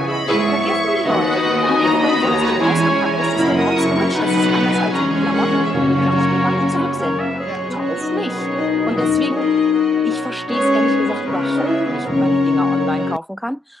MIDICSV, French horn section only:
0, 0, Header, 1, 2, 480
1, 0, Start_track
1, 0, Key_signature, 5, "major"
1, 0, Tempo, 387097
1, 1318, Time_signature, 4, 2, 24, 8
1, 5637, Tempo, 407056
1, 8997, Tempo, 387597
1, 13797, Tempo, 402414
1, 16056, End_track
2, 0, Start_track
2, 0, Title_t, "French horn section"
2, 0, Program_c, 0, 60
2, 0, Note_on_c, 0, 59, 84
2, 0, Note_on_c, 0, 64, 89
2, 316, Note_off_c, 0, 64, 0
2, 320, Note_off_c, 0, 59, 0
2, 331, Note_on_c, 0, 64, 90
2, 335, Note_on_c, 0, 59, 89
2, 1284, Note_off_c, 0, 59, 0
2, 1285, Note_off_c, 0, 64, 0
2, 1296, Note_on_c, 0, 63, 94
2, 1299, Note_on_c, 0, 59, 99
2, 3017, Note_off_c, 0, 59, 0
2, 3017, Note_off_c, 0, 63, 0
2, 3228, Note_on_c, 0, 56, 90
2, 3239, Note_on_c, 0, 64, 96
2, 4175, Note_off_c, 0, 56, 0
2, 4201, Note_on_c, 0, 54, 89
2, 5121, Note_off_c, 0, 64, 0
2, 5126, Note_off_c, 0, 54, 0
2, 5141, Note_on_c, 0, 54, 86
2, 5145, Note_on_c, 0, 63, 96
2, 6047, Note_off_c, 0, 54, 0
2, 6049, Note_off_c, 0, 63, 0
2, 6096, Note_on_c, 0, 61, 96
2, 6097, Note_on_c, 0, 56, 90
2, 7030, Note_off_c, 0, 61, 0
2, 7041, Note_on_c, 0, 58, 75
2, 7049, Note_off_c, 0, 56, 0
2, 7049, Note_on_c, 0, 61, 80
2, 8482, Note_off_c, 0, 58, 0
2, 8486, Note_off_c, 0, 61, 0
2, 8502, Note_on_c, 0, 58, 66
2, 8846, Note_off_c, 0, 58, 0
2, 8861, Note_on_c, 0, 59, 62
2, 8971, Note_on_c, 0, 61, 53
2, 8986, Note_off_c, 0, 59, 0
2, 9342, Note_off_c, 0, 61, 0
2, 9366, Note_on_c, 0, 59, 53
2, 9465, Note_on_c, 0, 61, 62
2, 9486, Note_off_c, 0, 59, 0
2, 9578, Note_off_c, 0, 61, 0
2, 9732, Note_on_c, 0, 63, 64
2, 9967, Note_off_c, 0, 63, 0
2, 9971, Note_on_c, 0, 59, 61
2, 10215, Note_off_c, 0, 59, 0
2, 10224, Note_on_c, 0, 61, 65
2, 10458, Note_off_c, 0, 61, 0
2, 10466, Note_on_c, 0, 63, 69
2, 10817, Note_on_c, 0, 64, 78
2, 10827, Note_off_c, 0, 63, 0
2, 10938, Note_off_c, 0, 64, 0
2, 10940, Note_on_c, 0, 63, 78
2, 11292, Note_on_c, 0, 61, 74
2, 11301, Note_off_c, 0, 63, 0
2, 11401, Note_on_c, 0, 63, 85
2, 11414, Note_off_c, 0, 61, 0
2, 12339, Note_off_c, 0, 63, 0
2, 12827, Note_on_c, 0, 61, 99
2, 13499, Note_off_c, 0, 61, 0
2, 13535, Note_on_c, 0, 59, 75
2, 13788, Note_off_c, 0, 59, 0
2, 13806, Note_on_c, 0, 61, 90
2, 14154, Note_off_c, 0, 61, 0
2, 14154, Note_on_c, 0, 63, 77
2, 14270, Note_off_c, 0, 63, 0
2, 14277, Note_on_c, 0, 64, 88
2, 14496, Note_on_c, 0, 59, 74
2, 14512, Note_off_c, 0, 64, 0
2, 14738, Note_off_c, 0, 59, 0
2, 14745, Note_on_c, 0, 61, 66
2, 16056, Note_off_c, 0, 61, 0
2, 16056, End_track
0, 0, End_of_file